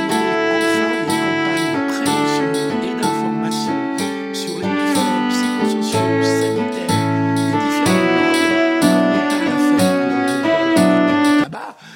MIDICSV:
0, 0, Header, 1, 5, 480
1, 0, Start_track
1, 0, Tempo, 645161
1, 83, Time_signature, 6, 3, 24, 8
1, 8510, End_track
2, 0, Start_track
2, 0, Title_t, "Steel-string acoustic guitar"
2, 0, Program_c, 0, 25
2, 66, Note_on_c, 0, 50, 66
2, 68, Note_on_c, 0, 57, 76
2, 71, Note_on_c, 0, 64, 71
2, 73, Note_on_c, 0, 66, 75
2, 77, Note_on_c, 0, 69, 81
2, 546, Note_off_c, 0, 57, 0
2, 548, Note_off_c, 0, 64, 0
2, 549, Note_on_c, 0, 57, 58
2, 554, Note_off_c, 0, 66, 0
2, 557, Note_on_c, 0, 64, 53
2, 563, Note_on_c, 0, 66, 60
2, 565, Note_off_c, 0, 69, 0
2, 568, Note_on_c, 0, 69, 66
2, 580, Note_off_c, 0, 50, 0
2, 789, Note_off_c, 0, 69, 0
2, 795, Note_off_c, 0, 64, 0
2, 795, Note_off_c, 0, 66, 0
2, 797, Note_off_c, 0, 57, 0
2, 798, Note_on_c, 0, 69, 64
2, 804, Note_on_c, 0, 64, 53
2, 804, Note_on_c, 0, 66, 62
2, 807, Note_on_c, 0, 57, 60
2, 810, Note_on_c, 0, 50, 54
2, 1284, Note_off_c, 0, 64, 0
2, 1284, Note_off_c, 0, 66, 0
2, 1284, Note_off_c, 0, 69, 0
2, 1287, Note_on_c, 0, 69, 51
2, 1288, Note_off_c, 0, 50, 0
2, 1293, Note_on_c, 0, 66, 45
2, 1303, Note_on_c, 0, 64, 43
2, 1522, Note_off_c, 0, 64, 0
2, 1526, Note_off_c, 0, 66, 0
2, 1526, Note_off_c, 0, 69, 0
2, 1527, Note_on_c, 0, 50, 81
2, 1529, Note_off_c, 0, 57, 0
2, 1531, Note_on_c, 0, 64, 70
2, 1532, Note_on_c, 0, 57, 77
2, 1535, Note_on_c, 0, 66, 74
2, 1536, Note_on_c, 0, 69, 86
2, 1996, Note_off_c, 0, 64, 0
2, 2001, Note_off_c, 0, 57, 0
2, 2002, Note_off_c, 0, 66, 0
2, 2004, Note_on_c, 0, 57, 58
2, 2005, Note_on_c, 0, 64, 55
2, 2006, Note_off_c, 0, 50, 0
2, 2010, Note_on_c, 0, 66, 64
2, 2013, Note_off_c, 0, 69, 0
2, 2016, Note_on_c, 0, 69, 59
2, 2241, Note_off_c, 0, 69, 0
2, 2245, Note_off_c, 0, 57, 0
2, 2245, Note_off_c, 0, 64, 0
2, 2245, Note_off_c, 0, 66, 0
2, 2250, Note_on_c, 0, 69, 68
2, 2254, Note_on_c, 0, 66, 66
2, 2258, Note_on_c, 0, 57, 55
2, 2258, Note_on_c, 0, 64, 59
2, 2262, Note_on_c, 0, 50, 56
2, 2719, Note_off_c, 0, 69, 0
2, 2722, Note_on_c, 0, 69, 45
2, 2724, Note_off_c, 0, 66, 0
2, 2729, Note_off_c, 0, 64, 0
2, 2733, Note_on_c, 0, 66, 49
2, 2734, Note_off_c, 0, 50, 0
2, 2738, Note_on_c, 0, 64, 45
2, 2960, Note_off_c, 0, 57, 0
2, 2963, Note_on_c, 0, 55, 74
2, 2964, Note_off_c, 0, 69, 0
2, 2968, Note_off_c, 0, 66, 0
2, 2971, Note_on_c, 0, 67, 86
2, 2972, Note_off_c, 0, 64, 0
2, 2973, Note_on_c, 0, 69, 80
2, 3429, Note_off_c, 0, 55, 0
2, 3438, Note_on_c, 0, 55, 57
2, 3441, Note_off_c, 0, 67, 0
2, 3446, Note_on_c, 0, 62, 67
2, 3450, Note_on_c, 0, 67, 63
2, 3451, Note_off_c, 0, 69, 0
2, 3454, Note_on_c, 0, 69, 69
2, 3673, Note_off_c, 0, 69, 0
2, 3675, Note_off_c, 0, 67, 0
2, 3678, Note_off_c, 0, 62, 0
2, 3682, Note_off_c, 0, 55, 0
2, 3682, Note_on_c, 0, 69, 68
2, 3684, Note_on_c, 0, 67, 69
2, 3687, Note_on_c, 0, 62, 59
2, 3690, Note_on_c, 0, 55, 52
2, 4150, Note_off_c, 0, 69, 0
2, 4159, Note_on_c, 0, 69, 54
2, 4161, Note_off_c, 0, 67, 0
2, 4167, Note_off_c, 0, 62, 0
2, 4168, Note_off_c, 0, 55, 0
2, 4170, Note_on_c, 0, 67, 48
2, 4175, Note_on_c, 0, 62, 45
2, 4403, Note_off_c, 0, 69, 0
2, 4408, Note_off_c, 0, 67, 0
2, 4408, Note_on_c, 0, 52, 81
2, 4409, Note_on_c, 0, 45, 79
2, 4410, Note_on_c, 0, 57, 66
2, 4411, Note_off_c, 0, 62, 0
2, 4414, Note_on_c, 0, 61, 80
2, 4417, Note_on_c, 0, 64, 72
2, 4419, Note_on_c, 0, 69, 80
2, 4870, Note_off_c, 0, 57, 0
2, 4878, Note_off_c, 0, 61, 0
2, 4879, Note_on_c, 0, 57, 60
2, 4881, Note_off_c, 0, 64, 0
2, 4886, Note_off_c, 0, 69, 0
2, 4887, Note_off_c, 0, 52, 0
2, 4887, Note_on_c, 0, 61, 51
2, 4888, Note_off_c, 0, 45, 0
2, 4890, Note_on_c, 0, 64, 59
2, 4895, Note_on_c, 0, 69, 60
2, 5112, Note_off_c, 0, 69, 0
2, 5117, Note_off_c, 0, 61, 0
2, 5117, Note_off_c, 0, 64, 0
2, 5120, Note_off_c, 0, 57, 0
2, 5121, Note_on_c, 0, 69, 70
2, 5125, Note_on_c, 0, 64, 65
2, 5126, Note_on_c, 0, 61, 62
2, 5129, Note_on_c, 0, 52, 62
2, 5129, Note_on_c, 0, 57, 57
2, 5130, Note_on_c, 0, 45, 60
2, 5591, Note_off_c, 0, 69, 0
2, 5596, Note_off_c, 0, 64, 0
2, 5600, Note_on_c, 0, 69, 57
2, 5605, Note_off_c, 0, 61, 0
2, 5605, Note_on_c, 0, 64, 49
2, 5607, Note_off_c, 0, 45, 0
2, 5607, Note_off_c, 0, 52, 0
2, 5607, Note_off_c, 0, 57, 0
2, 5618, Note_on_c, 0, 57, 42
2, 5840, Note_off_c, 0, 57, 0
2, 5840, Note_on_c, 0, 47, 78
2, 5842, Note_off_c, 0, 69, 0
2, 5843, Note_on_c, 0, 59, 94
2, 5845, Note_off_c, 0, 64, 0
2, 5847, Note_on_c, 0, 54, 77
2, 5848, Note_on_c, 0, 62, 87
2, 5850, Note_on_c, 0, 66, 87
2, 5855, Note_on_c, 0, 73, 91
2, 6072, Note_off_c, 0, 73, 0
2, 6078, Note_off_c, 0, 66, 0
2, 6081, Note_on_c, 0, 73, 53
2, 6082, Note_off_c, 0, 47, 0
2, 6082, Note_off_c, 0, 62, 0
2, 6084, Note_off_c, 0, 59, 0
2, 6086, Note_off_c, 0, 54, 0
2, 6086, Note_on_c, 0, 66, 47
2, 6091, Note_on_c, 0, 62, 46
2, 6096, Note_on_c, 0, 59, 44
2, 6302, Note_off_c, 0, 59, 0
2, 6310, Note_off_c, 0, 62, 0
2, 6311, Note_on_c, 0, 59, 57
2, 6313, Note_off_c, 0, 66, 0
2, 6319, Note_off_c, 0, 73, 0
2, 6319, Note_on_c, 0, 62, 64
2, 6322, Note_on_c, 0, 66, 69
2, 6328, Note_on_c, 0, 73, 66
2, 6546, Note_off_c, 0, 73, 0
2, 6550, Note_off_c, 0, 66, 0
2, 6551, Note_off_c, 0, 62, 0
2, 6555, Note_off_c, 0, 59, 0
2, 6555, Note_on_c, 0, 73, 74
2, 6559, Note_on_c, 0, 66, 62
2, 6560, Note_on_c, 0, 62, 72
2, 6564, Note_on_c, 0, 54, 63
2, 6564, Note_on_c, 0, 59, 65
2, 6567, Note_on_c, 0, 47, 60
2, 6784, Note_off_c, 0, 59, 0
2, 6792, Note_off_c, 0, 62, 0
2, 6793, Note_on_c, 0, 59, 59
2, 6798, Note_off_c, 0, 66, 0
2, 6799, Note_off_c, 0, 73, 0
2, 6801, Note_on_c, 0, 62, 60
2, 6803, Note_off_c, 0, 54, 0
2, 6805, Note_off_c, 0, 47, 0
2, 6807, Note_on_c, 0, 66, 72
2, 6810, Note_on_c, 0, 73, 62
2, 7027, Note_off_c, 0, 73, 0
2, 7031, Note_off_c, 0, 66, 0
2, 7036, Note_on_c, 0, 73, 60
2, 7037, Note_off_c, 0, 62, 0
2, 7038, Note_off_c, 0, 59, 0
2, 7040, Note_on_c, 0, 66, 50
2, 7046, Note_on_c, 0, 62, 51
2, 7051, Note_on_c, 0, 59, 49
2, 7271, Note_off_c, 0, 59, 0
2, 7271, Note_on_c, 0, 47, 83
2, 7277, Note_off_c, 0, 66, 0
2, 7277, Note_off_c, 0, 73, 0
2, 7277, Note_on_c, 0, 54, 91
2, 7280, Note_on_c, 0, 59, 82
2, 7284, Note_off_c, 0, 62, 0
2, 7285, Note_on_c, 0, 73, 87
2, 7286, Note_on_c, 0, 66, 101
2, 7505, Note_off_c, 0, 73, 0
2, 7514, Note_off_c, 0, 66, 0
2, 7514, Note_on_c, 0, 73, 53
2, 7516, Note_off_c, 0, 47, 0
2, 7519, Note_off_c, 0, 54, 0
2, 7520, Note_off_c, 0, 59, 0
2, 7523, Note_on_c, 0, 66, 52
2, 7531, Note_on_c, 0, 59, 45
2, 7752, Note_off_c, 0, 59, 0
2, 7757, Note_off_c, 0, 73, 0
2, 7761, Note_off_c, 0, 66, 0
2, 7761, Note_on_c, 0, 59, 64
2, 7764, Note_on_c, 0, 62, 61
2, 7774, Note_on_c, 0, 66, 68
2, 7778, Note_on_c, 0, 73, 67
2, 7993, Note_off_c, 0, 73, 0
2, 7996, Note_off_c, 0, 62, 0
2, 7996, Note_off_c, 0, 66, 0
2, 8000, Note_off_c, 0, 59, 0
2, 8002, Note_on_c, 0, 73, 73
2, 8005, Note_on_c, 0, 62, 70
2, 8005, Note_on_c, 0, 66, 74
2, 8009, Note_on_c, 0, 59, 70
2, 8012, Note_on_c, 0, 47, 59
2, 8013, Note_on_c, 0, 54, 61
2, 8232, Note_off_c, 0, 59, 0
2, 8237, Note_off_c, 0, 62, 0
2, 8240, Note_off_c, 0, 73, 0
2, 8240, Note_on_c, 0, 59, 54
2, 8242, Note_off_c, 0, 66, 0
2, 8245, Note_off_c, 0, 47, 0
2, 8246, Note_off_c, 0, 54, 0
2, 8246, Note_on_c, 0, 62, 61
2, 8254, Note_on_c, 0, 66, 64
2, 8255, Note_on_c, 0, 73, 69
2, 8465, Note_off_c, 0, 73, 0
2, 8474, Note_off_c, 0, 66, 0
2, 8474, Note_on_c, 0, 73, 56
2, 8477, Note_off_c, 0, 62, 0
2, 8479, Note_off_c, 0, 59, 0
2, 8483, Note_on_c, 0, 66, 64
2, 8486, Note_on_c, 0, 62, 56
2, 8510, Note_off_c, 0, 62, 0
2, 8510, Note_off_c, 0, 66, 0
2, 8510, Note_off_c, 0, 73, 0
2, 8510, End_track
3, 0, Start_track
3, 0, Title_t, "Twelve-string acoustic guitar"
3, 0, Program_c, 1, 25
3, 6329, Note_on_c, 1, 64, 72
3, 6796, Note_off_c, 1, 64, 0
3, 7763, Note_on_c, 1, 64, 75
3, 8231, Note_off_c, 1, 64, 0
3, 8510, End_track
4, 0, Start_track
4, 0, Title_t, "Cello"
4, 0, Program_c, 2, 42
4, 0, Note_on_c, 2, 64, 95
4, 87, Note_off_c, 2, 64, 0
4, 92, Note_on_c, 2, 64, 100
4, 778, Note_off_c, 2, 64, 0
4, 819, Note_on_c, 2, 64, 94
4, 1297, Note_on_c, 2, 61, 80
4, 1308, Note_off_c, 2, 64, 0
4, 1534, Note_on_c, 2, 62, 94
4, 1545, Note_off_c, 2, 61, 0
4, 1784, Note_on_c, 2, 61, 79
4, 1795, Note_off_c, 2, 62, 0
4, 2014, Note_on_c, 2, 59, 71
4, 2026, Note_off_c, 2, 61, 0
4, 2244, Note_on_c, 2, 57, 81
4, 2255, Note_off_c, 2, 59, 0
4, 2733, Note_on_c, 2, 61, 76
4, 2744, Note_off_c, 2, 57, 0
4, 3210, Note_off_c, 2, 61, 0
4, 3471, Note_on_c, 2, 62, 84
4, 3713, Note_on_c, 2, 59, 96
4, 3724, Note_off_c, 2, 62, 0
4, 4177, Note_on_c, 2, 57, 81
4, 4188, Note_off_c, 2, 59, 0
4, 4412, Note_off_c, 2, 57, 0
4, 4419, Note_on_c, 2, 61, 94
4, 4863, Note_off_c, 2, 61, 0
4, 4896, Note_on_c, 2, 59, 64
4, 5134, Note_on_c, 2, 61, 75
4, 5146, Note_off_c, 2, 59, 0
4, 5604, Note_on_c, 2, 62, 86
4, 5615, Note_off_c, 2, 61, 0
4, 5844, Note_on_c, 2, 64, 104
4, 5855, Note_off_c, 2, 62, 0
4, 6560, Note_on_c, 2, 62, 86
4, 6571, Note_off_c, 2, 64, 0
4, 6989, Note_off_c, 2, 62, 0
4, 6993, Note_on_c, 2, 64, 66
4, 7044, Note_on_c, 2, 62, 80
4, 7055, Note_off_c, 2, 64, 0
4, 7282, Note_on_c, 2, 61, 95
4, 7293, Note_off_c, 2, 62, 0
4, 7776, Note_on_c, 2, 64, 91
4, 7787, Note_off_c, 2, 61, 0
4, 8007, Note_on_c, 2, 62, 105
4, 8019, Note_off_c, 2, 64, 0
4, 8510, Note_off_c, 2, 62, 0
4, 8510, End_track
5, 0, Start_track
5, 0, Title_t, "Drums"
5, 85, Note_on_c, 9, 54, 96
5, 159, Note_off_c, 9, 54, 0
5, 452, Note_on_c, 9, 54, 69
5, 527, Note_off_c, 9, 54, 0
5, 693, Note_on_c, 9, 54, 24
5, 767, Note_off_c, 9, 54, 0
5, 816, Note_on_c, 9, 54, 90
5, 891, Note_off_c, 9, 54, 0
5, 1168, Note_on_c, 9, 54, 72
5, 1242, Note_off_c, 9, 54, 0
5, 1530, Note_on_c, 9, 54, 84
5, 1605, Note_off_c, 9, 54, 0
5, 1890, Note_on_c, 9, 54, 66
5, 1964, Note_off_c, 9, 54, 0
5, 2251, Note_on_c, 9, 54, 81
5, 2326, Note_off_c, 9, 54, 0
5, 2614, Note_on_c, 9, 54, 67
5, 2688, Note_off_c, 9, 54, 0
5, 2963, Note_on_c, 9, 54, 85
5, 3038, Note_off_c, 9, 54, 0
5, 3326, Note_on_c, 9, 54, 60
5, 3401, Note_off_c, 9, 54, 0
5, 3566, Note_on_c, 9, 54, 24
5, 3641, Note_off_c, 9, 54, 0
5, 3682, Note_on_c, 9, 54, 89
5, 3756, Note_off_c, 9, 54, 0
5, 4038, Note_on_c, 9, 54, 59
5, 4113, Note_off_c, 9, 54, 0
5, 4405, Note_on_c, 9, 54, 74
5, 4479, Note_off_c, 9, 54, 0
5, 4645, Note_on_c, 9, 54, 23
5, 4719, Note_off_c, 9, 54, 0
5, 4770, Note_on_c, 9, 54, 68
5, 4845, Note_off_c, 9, 54, 0
5, 5000, Note_on_c, 9, 54, 25
5, 5074, Note_off_c, 9, 54, 0
5, 5123, Note_on_c, 9, 54, 80
5, 5198, Note_off_c, 9, 54, 0
5, 5479, Note_on_c, 9, 54, 67
5, 5554, Note_off_c, 9, 54, 0
5, 5847, Note_on_c, 9, 54, 103
5, 5921, Note_off_c, 9, 54, 0
5, 6203, Note_on_c, 9, 54, 84
5, 6278, Note_off_c, 9, 54, 0
5, 6560, Note_on_c, 9, 54, 92
5, 6635, Note_off_c, 9, 54, 0
5, 6920, Note_on_c, 9, 54, 78
5, 6994, Note_off_c, 9, 54, 0
5, 7285, Note_on_c, 9, 54, 97
5, 7360, Note_off_c, 9, 54, 0
5, 7646, Note_on_c, 9, 54, 71
5, 7720, Note_off_c, 9, 54, 0
5, 8011, Note_on_c, 9, 54, 88
5, 8085, Note_off_c, 9, 54, 0
5, 8366, Note_on_c, 9, 54, 70
5, 8441, Note_off_c, 9, 54, 0
5, 8510, End_track
0, 0, End_of_file